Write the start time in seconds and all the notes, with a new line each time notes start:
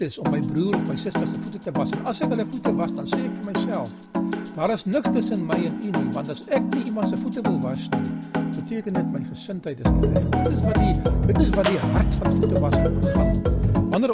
0.25 E3 G#3 B3 D#4, shaker
0.42 shaker
0.56 shaker
0.73 E3 G#3 B3 D#4, cross-stick, shaker
0.85 shaker
1.03 shaker
1.15 E3 G#3 B3 D#4, cross-stick, shaker
1.33 shaker
1.45 shaker
1.62 shaker
1.75 E3 G#3 B3 D#4, shaker
1.92 cross-stick, shaker
2.06 shaker
2.23 E3 G#3 B3 D#4, shaker
2.36 shaker
2.53 shaker
2.65 F#3 A3 C#4 E4, shaker
2.82 shaker
2.96 shaker
3.12 F#3 A3 C#4 E4, cross-stick, shaker
3.25 shaker
3.43 shaker
3.55 F#3 A3 C#4 E4, cross-stick, shaker
3.74 shaker
3.85 shaker
4.02 shaker
4.15 F#3 A3 C#4 E4, shaker
4.32 cross-stick, shaker
4.45 shaker
4.63 shaker
4.75 shaker
4.92 shaker
5.05 F#3 A3 B3 D#4, shaker
5.22 shaker
5.35 shaker
5.52 F#3 A3 B3 D#4, cross-stick, shaker
5.64 shaker
5.82 shaker
5.94 F#3 A3 B3 D#4, cross-stick, shaker
6.13 shaker
6.25 shaker
6.42 shaker
6.54 F#3 A3 B3 D#4, shaker
6.71 cross-stick, shaker
6.85 shaker
7.02 F#3 A3 B3 D#4, shaker
7.15 shaker
7.32 shaker
7.45 E3 G#3 B3 C#4, shaker
7.62 shaker
7.75 shaker
7.92 E3 G#3 B3 C#4, cross-stick, shaker
8.04 shaker
8.22 shaker
8.35 E3 G#3 B3 C#4, cross-stick, shaker
8.53 shaker
8.95 E3 G#3 B3 C#4
9.85 E1 E3 G#3 B3 D#4, kick, shaker
10.02 G#4, shaker
10.16 C#5, high conga, shaker
10.32 E3 G#3 B3 D#4 F#5, cross-stick, shaker
10.45 B4, shaker
10.63 E5, high conga, shaker
10.75 F#1 E3 G#3 B3 D#4 F#5, kick, cross-stick, open hi-hat, low conga, shaker
10.94 shaker
11.05 E1 B4, kick, shaker
11.22 mid tom, high conga, shaker
11.35 E3 G#3 B3 D#4, kick, high conga, shaker
11.52 cross-stick, shaker
11.64 D#5, clap, high conga, shaker
11.82 E3 G#3 B3 D#4, mid tom, shaker
11.95 C#2, kick, high conga, low conga, shaker
12.13 shaker
12.25 F#1 F#3 A3 C#4 E4, shaker
12.42 A4, shaker
12.55 C#5, high conga, shaker
12.72 F#3 A3 C#4 E4 E5, kick, cross-stick, shaker
12.85 B4, shaker
13.03 C#5, high conga, shaker
13.15 F#1 F#3 A3 C#4 E4 E5, kick, open hi-hat, low conga, shaker
13.34 shaker
13.45 F#1 B4, kick, shaker
13.63 mid tom, high conga, shaker
13.75 F#3 A3 C#4 E4, high conga, shaker